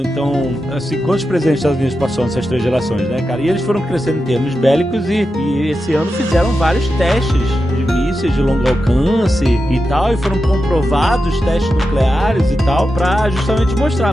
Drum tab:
CC |------------------------------------------------|------------------------------------------------|------------------------------------------------|------------------------------------------------|
HH |------------------------------------------------|------------------------------------------------|------------------------------------------------|------------------------------------------------|
CP |------------------------------------------------|------------------------------------------------|------------------------------------------------|------------------------------------------------|
BD |------------------------------------------------|------------------------------------------------|------------------------------------------------|------------------------------------------------|

CC |x-----------------------------------------------|------------------------------------------------|------------------------------------------------|------------------------------------------------|
HH |------------------------------------------------|------------------------------------------------|------------------------------------------------|------------------------------------------------|
CP |------------------------x-----------------------|------------------------x-----------------------|------------------------x-----------------------|------------------------x-----------------------|
BD |o-----------------------------o-----------------|------------------------------o-----------o-----|o-----------------------------o-----------------|---------------------o--------o-----------o-----|

CC |------------------------------------------------|
HH |x-----x-----x-x-x-x-----x-----x-----x-----x-----|
CP |------------------------x-----------------------|
BD |o-----------------------------o-----------------|